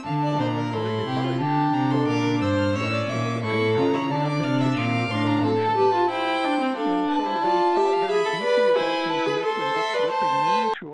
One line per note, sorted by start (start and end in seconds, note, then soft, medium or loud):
0.05 0.41 D3 medium
0.05 0.69 D4 medium
0.05 0.13 F5 medium
0.05 0.41 A5 medium
0.23 0.40 D5 loud
0.40 0.75 A#2 medium
0.40 0.47 C5 medium
0.40 0.74 A#5 medium
0.57 0.75 A#4 medium
0.73 1.06 A2 medium
0.73 1.39 E4 medium
0.73 1.06 A4 medium
0.73 1.40 C6 medium
1.06 1.41 C3 medium
1.06 1.25 G4 loud
1.24 1.42 F4 medium
1.40 1.73 D3 medium
1.40 2.73 D4 medium
1.40 1.92 G4 medium
1.40 1.75 A5 medium
1.73 2.07 C3 medium
1.73 1.93 A#5 medium
1.91 2.07 A4 medium
1.91 2.07 C6 medium
2.07 2.43 A#2 medium
2.07 2.41 A#4 loud
2.07 2.41 D6 medium
2.41 2.77 G2 medium
2.41 2.76 C5 loud
2.41 2.48 E6 medium
2.59 2.75 F6 medium
2.75 3.09 A2 medium
2.75 3.42 C#4 medium
2.75 2.92 C#5 loud
2.75 3.08 E6 loud
2.92 3.11 D5 medium
3.09 3.45 A#2 medium
3.09 3.42 E5 medium
3.09 3.43 D6 medium
3.43 3.79 A2 medium
3.43 3.77 E4 medium
3.43 3.95 A4 loud
3.43 3.77 C#6 medium
3.77 4.12 C#3 medium
3.77 3.84 F4 medium
3.77 4.12 A#5 medium
3.94 4.01 E4 medium
3.94 4.10 C#5 medium
4.10 4.43 D3 medium
4.10 4.79 D4 medium
4.10 4.62 D5 medium
4.10 4.27 A5 medium
4.27 4.45 D6 medium
4.44 4.77 C3 medium
4.44 4.60 F6 medium
4.61 4.76 E5 medium
4.61 4.79 E6 medium
4.76 5.10 A#2 medium
4.76 5.10 C4 medium
4.76 5.42 F5 loud
4.76 5.12 D6 loud
5.11 5.44 A2 medium
5.11 5.45 D4 medium
5.11 5.28 C6 medium
5.27 5.45 A#5 medium
5.43 5.60 C4 medium
5.43 5.76 A4 medium
5.43 6.10 A5 loud
5.61 5.77 A4 loud
5.77 5.94 G4 loud
5.77 6.09 B4 medium
5.94 6.10 F4 loud
6.10 6.45 E4 loud
6.10 6.77 C5 loud
6.10 6.75 G5 loud
6.44 6.60 D4 loud
6.60 6.77 C4 loud
6.76 7.26 D4 loud
6.76 7.09 A4 medium
6.76 7.09 F5 medium
7.09 7.27 B4 medium
7.09 8.08 A5 loud
7.26 7.45 E4 medium
7.26 7.42 C5 medium
7.42 7.78 F4 loud
7.42 7.74 D5 medium
7.75 8.09 G4 loud
7.75 7.94 E5 medium
7.93 8.11 F5 loud
8.09 8.25 G#4 loud
8.09 8.42 E5 loud
8.09 8.75 B5 loud
8.26 8.32 A4 loud
8.42 8.77 B4 loud
8.42 8.75 D5 loud
8.76 9.28 E4 loud
8.76 9.09 C5 medium
8.76 9.11 G#5 loud
9.09 9.44 B4 loud
9.09 9.26 A5 medium
9.26 9.42 G#4 loud
9.26 9.33 B5 medium
9.43 9.62 A4 medium
9.43 9.95 A4 loud
9.43 10.09 C6 loud
9.60 9.76 C5 medium
9.77 9.96 E5 loud
9.93 10.10 B4 loud
9.93 10.13 D5 medium
10.10 10.74 C5 loud
10.10 10.44 C5 medium
10.10 10.74 A5 loud
10.45 10.63 B4 loud
10.62 10.74 A4 medium